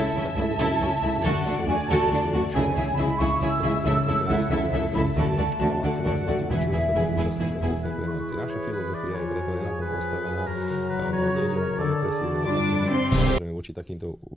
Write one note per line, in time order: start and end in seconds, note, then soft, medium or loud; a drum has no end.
0.00 1.27 C#3 medium
0.00 0.14 E4 medium
0.00 0.37 E4 soft
0.00 0.14 A4 medium
0.00 0.59 E5 soft
0.00 1.22 E5 medium
0.00 1.22 A5 medium
0.14 0.22 C#2 soft
0.14 0.24 C#3 soft
0.14 1.47 A3 soft
0.14 0.24 C#4 soft
0.14 0.23 E4 soft
0.36 0.44 C#2 soft
0.36 0.46 C#3 soft
0.36 0.45 A3 medium
0.36 0.45 E4 medium
0.36 0.45 E4 soft
0.36 1.27 E4 soft
0.58 0.66 C#2 medium
0.58 0.68 C#3 medium
0.58 0.80 E4 medium
0.58 0.79 A4 medium
0.58 1.03 E5 soft
0.80 0.88 C#2 soft
0.80 0.89 C#3 soft
0.80 0.90 C#4 soft
0.80 0.90 E4 soft
0.80 2.11 A4 soft
1.02 1.10 C#2 soft
1.02 1.11 C#3 soft
1.02 1.10 A3 medium
1.02 1.10 E4 medium
1.02 1.11 E4 medium
1.02 1.11 E4 soft
1.02 1.27 E5 soft
1.23 1.32 D2 medium
1.23 1.33 D3 medium
1.23 2.58 D3 medium
1.23 1.46 F#4 medium
1.23 1.44 A4 medium
1.23 2.56 D5 medium
1.23 1.68 F#5 medium
1.45 1.53 D2 soft
1.45 1.55 D3 soft
1.45 2.58 A3 medium
1.45 1.54 D4 medium
1.45 1.56 F#4 soft
1.67 1.75 D2 soft
1.67 1.76 D3 medium
1.67 1.75 A3 medium
1.67 1.75 D4 medium
1.67 2.57 F#4 soft
1.67 1.76 F#4 soft
1.67 1.78 F#4 soft
1.67 1.89 G#5 medium
1.88 1.98 D2 medium
1.88 1.99 D3 medium
1.88 2.11 F#4 medium
1.88 2.11 A4 medium
1.88 2.33 D5 medium
1.88 2.11 A5 medium
2.11 2.19 D2 medium
2.11 2.20 D3 soft
2.11 2.21 D4 medium
2.11 2.21 F#4 soft
2.11 2.57 A4 soft
2.33 2.42 D2 medium
2.33 2.42 D3 soft
2.33 2.42 A3 medium
2.33 2.43 D4 medium
2.33 2.41 F#4 medium
2.33 2.43 F#4 medium
2.33 2.57 D5 medium
2.54 2.63 C#2 medium
2.54 2.63 C#3 medium
2.54 3.83 C#3 medium
2.54 2.64 E4 medium
2.54 2.63 G#4 medium
2.54 2.62 E5 medium
2.54 2.95 G#5 medium
2.76 2.84 C#2 medium
2.76 2.85 C#3 medium
2.76 3.88 G#3 soft
2.76 2.85 E4 medium
2.76 2.84 G#4 soft
2.76 2.84 E5 medium
2.95 3.06 C#2 medium
2.95 3.06 C#3 medium
2.95 3.07 E4 medium
2.95 4.28 E4 medium
2.95 3.06 G#4 medium
2.95 3.05 E5 medium
2.95 3.19 B5 medium
3.01 3.08 G#3 medium
3.01 3.08 E4 medium
3.19 3.28 C#2 medium
3.19 3.27 C#3 medium
3.19 3.28 E4 medium
3.19 3.29 G#4 medium
3.19 3.28 E5 medium
3.19 3.62 E5 medium
3.19 3.42 C#6 medium
3.41 3.49 C#2 medium
3.41 3.50 C#3 medium
3.41 3.50 E4 medium
3.41 3.88 G#4 soft
3.41 3.51 G#4 medium
3.41 3.50 E5 medium
3.41 3.84 E6 medium
3.63 3.71 C#2 medium
3.63 3.71 C#3 medium
3.63 3.72 G#3 medium
3.63 3.72 E4 medium
3.63 3.73 E4 medium
3.63 3.71 G#4 medium
3.63 4.49 E5 medium
3.63 3.72 E5 medium
3.84 3.93 C#2 medium
3.84 5.18 C#3 medium
3.84 3.93 C#3 medium
3.84 3.94 E4 medium
3.84 3.94 A4 medium
3.84 3.94 E5 medium
3.84 4.28 E6 medium
4.06 4.16 C#2 medium
4.06 4.15 C#3 medium
4.06 5.37 A3 medium
4.06 4.16 E4 medium
4.06 4.16 A4 medium
4.06 4.16 E5 medium
4.27 4.38 C#2 medium
4.27 4.37 C#3 medium
4.27 4.38 A3 medium
4.27 5.18 E4 medium
4.27 4.38 E4 medium
4.27 4.38 E5 medium
4.27 4.50 F#5 medium
4.32 4.40 A4 medium
4.50 4.58 C#2 medium
4.50 4.58 C#3 medium
4.50 4.60 E4 medium
4.50 4.61 A4 medium
4.50 4.93 E5 medium
4.50 4.95 E5 medium
4.50 4.59 E5 medium
4.72 4.80 C#2 medium
4.72 4.80 C#3 medium
4.72 4.82 E4 medium
4.72 6.04 A4 medium
4.72 4.83 A4 medium
4.72 4.82 E5 medium
4.94 5.03 C#2 medium
4.94 5.03 C#3 medium
4.94 5.03 A3 medium
4.94 5.02 E4 medium
4.94 5.03 E4 medium
4.94 5.04 A4 medium
4.94 5.18 E5 medium
4.94 5.05 E5 medium
4.94 5.01 B5 medium
5.16 5.24 D2 medium
5.16 6.52 D3 medium
5.16 5.25 D3 medium
5.16 5.24 F#4 medium
5.16 5.26 A4 medium
5.16 5.27 D5 medium
5.16 5.82 A5 medium
5.38 5.47 D2 medium
5.38 5.47 D3 medium
5.38 6.52 A3 soft
5.38 5.46 F#4 soft
5.38 5.48 A4 soft
5.38 5.46 D5 medium
5.59 5.68 D2 medium
5.59 5.69 D3 medium
5.59 5.68 A3 medium
5.59 5.67 F#4 medium
5.59 5.68 F#4 soft
5.59 6.52 F#4 soft
5.59 5.69 A4 soft
5.59 5.69 D5 soft
5.82 5.90 D2 medium
5.82 5.91 D3 medium
5.82 5.92 F#4 soft
5.82 5.92 A4 soft
5.82 6.27 D5 soft
5.82 5.92 D5 medium
5.82 6.49 F#5 medium
6.04 6.12 D2 medium
6.04 6.14 D3 soft
6.04 6.13 F#4 soft
6.04 6.52 A4 soft
6.04 6.14 A4 soft
6.04 6.14 D5 soft
6.27 6.36 D2 medium
6.27 6.36 D3 medium
6.27 6.35 A3 medium
6.27 6.36 F#4 medium
6.27 6.36 F#4 soft
6.27 6.35 A4 soft
6.27 6.36 D5 soft
6.27 6.52 D5 soft
6.50 6.58 E1 medium
6.50 7.14 E2 medium
6.50 6.59 E2 medium
6.50 7.83 E3 soft
6.50 6.59 E4 soft
6.50 6.59 G#4 medium
6.50 6.59 B4 soft
6.50 7.19 E5 medium
6.72 6.81 E1 soft
6.72 6.81 E2 soft
6.72 6.80 E4 soft
6.72 8.28 E4 soft
6.72 6.81 G#4 soft
6.72 6.82 B4 soft
6.95 7.03 E1 soft
6.95 7.04 E2 soft
6.95 7.03 B3 medium
6.95 7.03 E4 soft
6.95 7.03 G#4 medium
6.95 7.05 G#4 soft
6.95 7.04 B4 soft
6.95 8.49 B4 soft
7.17 7.25 E1 medium
7.17 7.25 E2 medium
7.17 7.26 E4 soft
7.17 7.61 G#4 soft
7.17 7.26 G#4 soft
7.17 7.27 B4 soft
7.39 7.47 E1 soft
7.39 7.49 E2 soft
7.39 7.48 E4 soft
7.39 7.49 G#4 soft
7.39 7.49 B4 soft
7.39 9.18 E5 soft
7.61 7.69 E1 soft
7.61 7.70 E2 medium
7.61 7.70 B3 soft
7.61 7.70 E4 soft
7.61 8.71 G#4 soft
7.61 7.71 G#4 medium
7.61 7.71 G#4 soft
7.61 7.71 B4 soft
7.83 9.12 E3 soft
7.83 9.18 E3 soft
7.83 9.17 G#4 soft
7.83 8.51 B4 soft
7.83 8.05 B5 soft
8.07 9.59 G#3 soft
8.07 8.29 C#6 soft
8.29 9.18 E4 soft
8.29 9.17 B5 soft
8.50 8.93 B4 soft
8.50 8.71 C#5 soft
8.72 10.48 G#4 soft
8.72 8.96 B4 soft
8.94 10.03 B4 soft
8.94 9.17 D5 soft
9.15 10.48 F2 soft
9.15 10.44 F3 soft
9.15 9.40 F4 soft
9.15 9.81 C#5 soft
9.15 9.81 G#5 soft
9.38 10.48 F3 soft
9.38 9.64 F#4 soft
9.61 10.49 G#3 soft
9.61 10.49 G#4 medium
9.81 10.24 C#4 soft
9.81 10.48 B4 soft
9.81 10.46 G#5 soft
10.04 10.49 B4 soft
10.26 11.11 C#4 soft
10.47 11.80 F#2 soft
10.47 11.79 F#3 medium
10.47 11.12 F#4 medium
10.47 10.69 A#4 medium
10.47 11.79 A#5 medium
10.69 11.80 C#3 soft
10.69 10.89 A#4 medium
10.90 12.47 F#3 soft
10.90 11.12 B4 medium
11.12 11.55 C#4 soft
11.12 11.37 F#4 medium
11.12 11.81 C#5 medium
11.35 11.60 G#4 medium
11.35 11.81 A#4 soft
11.56 11.80 C#4 soft
11.56 11.80 A#4 medium
11.77 12.44 D3 medium
11.77 12.47 D3 medium
11.77 12.04 A4 medium
11.77 12.45 D5 medium
11.77 12.44 A5 medium
12.01 12.22 D4 soft
12.01 12.25 G#4 medium
12.23 12.88 D4 soft
12.23 12.45 F#4 medium
12.23 12.47 A4 soft
12.43 13.14 G2 medium
12.43 12.90 G3 medium
12.43 12.87 D4 medium
12.43 12.89 F4 medium
12.43 12.86 D5 medium
12.43 12.89 D5 soft
12.43 12.90 B5 soft
12.43 12.87 D6 medium
12.67 13.14 F3 soft
12.88 13.38 C4 medium
12.88 13.14 D4 soft
12.88 13.14 B4 soft
12.88 13.38 C5 medium
12.88 13.38 C6 medium
13.11 13.38 C2 medium
13.11 13.38 C3 medium
13.11 13.32 C4 medium
13.11 13.38 C4 medium
13.11 13.32 G4 medium
13.11 13.38 G4 medium
13.11 13.38 E5 medium
13.11 concert bass drum medium
13.11 crash medium
13.34 13.38 G3 medium
13.34 13.38 E4 medium
13.34 13.38 C5 medium